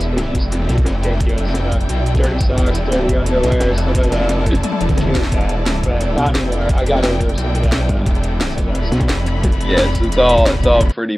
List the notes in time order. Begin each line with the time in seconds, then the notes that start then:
Already playing: E1 E4 A4 D5 E5
0.01 closed hi-hat, ride
0.17 snare, closed hi-hat, ride
0.26 ride
0.35 F1, kick, closed hi-hat, ride
0.45 G5
0.52 closed hi-hat, ride
0.69 B1, snare, closed hi-hat, ride
0.78 kick, closed hi-hat
0.86 F1, snare, closed hi-hat, ride
1.03 closed hi-hat, ride
1.12 snare
1.20 kick, closed hi-hat, ride
1.29 closed hi-hat
1.38 F1, closed hi-hat, ride
1.46 snare
1.54 snare, closed hi-hat, ride
1.63 snare
1.71 kick, closed hi-hat, ride
1.81 closed hi-hat
1.89 B1, closed hi-hat, ride
2.06 closed hi-hat, ride
2.15 kick, snare, closed hi-hat
2.23 snare, closed hi-hat, ride
2.41 G1, kick, closed hi-hat, ride
2.58 E1, kick, closed hi-hat, ride
2.66 closed hi-hat
2.75 closed hi-hat, ride
2.92 snare, closed hi-hat, ride
3.01 ride
3.09 F1, kick, closed hi-hat, ride
3.20 A5
3.26 closed hi-hat, ride
3.43 B1, snare, closed hi-hat, ride
3.52 kick, closed hi-hat
3.60 F1, snare, closed hi-hat, ride
3.78 closed hi-hat, ride
3.87 snare
3.95 kick, closed hi-hat, ride
4.03 closed hi-hat
4.12 F1, snare, closed hi-hat, ride
4.21 snare
4.29 snare, closed hi-hat, ride
4.38 snare
4.46 kick, closed hi-hat, ride
4.55 closed hi-hat
4.63 closed hi-hat, high tom, ride, swell
4.72 high tom
4.81 E1, closed hi-hat, ride
4.89 kick, snare, closed hi-hat, mid tom
4.97 snare, closed hi-hat, mid tom, ride
5.06 mid tom
5.15 kick, snare, closed hi-hat, ride
5.23 snare
5.32 E1, kick, closed hi-hat, ride
5.41 closed hi-hat
5.49 closed hi-hat, ride
5.66 snare, closed hi-hat, ride
5.74 ride
5.83 F1, kick, closed hi-hat, ride
5.94 G5
6.01 closed hi-hat, ride
6.18 B1, snare, closed hi-hat, ride
6.26 kick, closed hi-hat
6.35 F1, snare, closed hi-hat, ride
6.52 closed hi-hat, ride
6.60 snare
6.69 kick, closed hi-hat, ride
6.78 closed hi-hat
6.86 F1, closed hi-hat, ride
6.95 snare
7.03 snare, closed hi-hat, ride
7.12 snare
7.20 kick, closed hi-hat, ride
7.29 closed hi-hat
7.38 B1, closed hi-hat, ride
7.55 closed hi-hat, ride
7.63 kick, snare, closed hi-hat
7.72 snare, closed hi-hat, ride
7.89 G1, kick, closed hi-hat, ride
8.06 E1, kick, closed hi-hat, ride
8.15 closed hi-hat
8.23 closed hi-hat, ride
8.41 snare, closed hi-hat, ride
8.50 ride
8.58 F1, kick, closed hi-hat, ride
8.68 B5
8.75 closed hi-hat, ride
8.92 B1, snare, closed hi-hat, ride
9.01 kick, closed hi-hat, ride
9.09 F1, snare, closed hi-hat, ride
9.26 closed hi-hat, ride
9.35 snare
9.43 kick, closed hi-hat, ride
9.52 closed hi-hat
9.60 F1, closed hi-hat, ride
9.69 snare
9.77 snare, closed hi-hat, ride
9.87 snare
9.95 kick, closed hi-hat, ride
10.03 closed hi-hat
10.12 E1, closed hi-hat, ride
10.29 closed hi-hat, ride
10.37 kick, snare, closed hi-hat
10.45 snare, closed hi-hat, ride
10.55 kick
10.63 kick, closed hi-hat, ride
10.81 E1, kick, closed hi-hat, ride
10.89 closed hi-hat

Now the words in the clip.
school used to be ridiculous. You know, dirty socks, dirty underwear, stuff like that. Like, it was bad, but not anymore. I got over some of that. Uh, some of that stuff. Yes, it's all it's all pretty